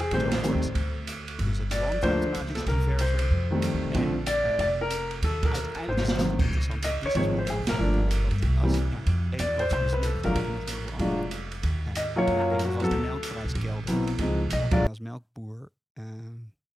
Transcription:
0.00 G#4
0.11 A1 D#3 G3 A3 C4 C5, kick, ride
0.31 C5, snare, ride
0.43 D#3 G3 A3 C4, hi-hat pedal
0.55 D#2
0.65 A2
0.75 D2, kick, ride
1.07 hi-hat pedal, ride
1.28 ride
1.39 G1, kick, ride
1.71 D5, hi-hat pedal, ride
1.92 ride
2.03 D2 F3 A3 A#3 D4 C5, kick, ride
2.34 C#2, hi-hat pedal, ride
2.46 snare
2.55 A4, snare, ride
2.66 C2 A#4, kick, ride
2.99 C5, hi-hat pedal, ride
3.19 ride
3.31 F2, kick
3.51 D#3 G3 A3 C4
3.62 hi-hat pedal, ride
3.74 D#2
3.85 B1
3.94 A#1 D3 F3 A3 C4, kick, ride
4.26 D5, hi-hat pedal, ride
4.48 muted upright bass stroke
4.59 F1 D5, kick, ride
4.81 A#4
4.90 hi-hat pedal, ride
5.11 ride
5.22 D#2 A4, kick, ride
5.43 A#4, kick, ride
5.54 hi-hat pedal
5.75 muted upright bass stroke, ride
5.87 G#1 C5
5.97 snare
6.08 snare
6.18 D#3 F#3 A#3 C4, snare, hi-hat pedal
6.39 kick, crash
6.51 C#2, kick
6.71 ride
6.82 D#5, hi-hat pedal, ride
7.03 C#5, muted upright bass stroke, ride
7.15 G#1 D#3 F3 G#3 C4 C#5, kick, ride
7.38 C5
7.47 G#4, hi-hat pedal, ride
7.58 C2
7.67 F#1 A#4, snare, ride
7.79 G1 F3 A3 A#3 D4
8.11 hi-hat pedal, ride
8.31 G2, ride
8.42 C2, kick, ride
8.63 E3 G3 A#3 C4
8.74 hi-hat pedal, ride
8.95 muted upright bass stroke
9.06 F2, kick, ride
9.39 E2 D5, hi-hat pedal, ride
9.59 C5, ride
9.71 C2 C5, kick, ride
9.93 B4
10.03 A4, hi-hat pedal, ride
10.14 E2
10.23 A1 F#3 G#3 D4 F4 A#4, ride
10.35 A#1, kick, ride
10.67 hi-hat pedal, ride
10.88 ride
10.99 F1 F#3 G#3 D4 F4, kick, ride
11.31 hi-hat pedal, ride
11.52 ride
11.63 D#2, kick, ride
11.95 D#5, hi-hat pedal, ride
12.16 F#3 A#3 C#4 F4 C#5
12.27 F#2, kick, ride
12.51 A#4
12.59 hi-hat pedal, ride
12.65 F#4
12.80 F#3 B3 C4 F#4 A4, ride
12.91 D2, kick, ride
13.23 hi-hat pedal, ride
13.44 C2
13.55 A1, kick, ride
13.87 B1 F#3 B3 C4 E4, hi-hat pedal, ride
14.07 ride
14.18 C#2 F3 G#3 C4 D#4, kick, ride
14.50 B1 D#5, hi-hat pedal, ride
14.71 F#3 G#3 D4 F4 D5, kick, ride
14.84 A#1

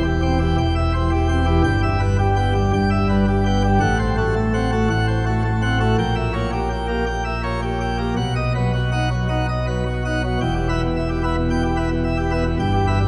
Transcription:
Already playing: E1 E2
0.05 G4
0.22 C4 G5
0.40 E3 G4
0.58 E1 E2 G5
0.75 E5
0.94 E3 C5
1.11 G4
1.29 C4 G5
1.46 E3 G4
1.64 G1 G2 G5
1.83 E5
2.00 G3 B4
2.19 G4
2.36 B3 G5
2.55 G3 G4
2.73 G1 G2 G5
2.91 E5
3.09 G3 B4
3.28 G4
3.46 B3 G5
3.64 G3 G4
3.80 A1 A2 F#5
3.99 C5
4.17 A3 F#4
4.36 A3
4.54 C4 F#5
4.72 A3 F#4
4.90 A1 A2 F#5
5.08 C5
5.26 A3 F#4
5.45 A3
5.62 C4 F#5
5.80 A3 F#4
5.98 A#1 A#2 G5
6.16 E5
6.33 A#3 C#5
6.52 G4
6.70 G5
6.88 A#3 G4
7.06 G5
7.25 E5
7.43 A#3 C#5
7.62 G4
7.80 G5
7.98 A#3 G4
8.17 B1 B2 F#5
8.36 D#5
8.55 F#3 B4
8.73 F#4
8.92 D#4 F#5
9.11 F#3 F#4
9.29 D#4 F#5
9.49 D#5
9.67 F#3 B4
9.86 F#4
10.05 D#4 F#5
10.24 F#3 F#4
10.41 E1 E2 G5
10.55 G4
10.69 B4 E5
10.83 B2
10.97 E5
11.09 G4
11.23 B3 B4 E5
11.37 B2
11.50 B2 G5
11.63 G4
11.77 B4 E5
11.91 B2
12.04 E5
12.17 G4
12.31 B3 B4 E5
12.45 B2
12.60 G1 G2 G5
12.73 G4
12.87 B4 E5
13.00 G3

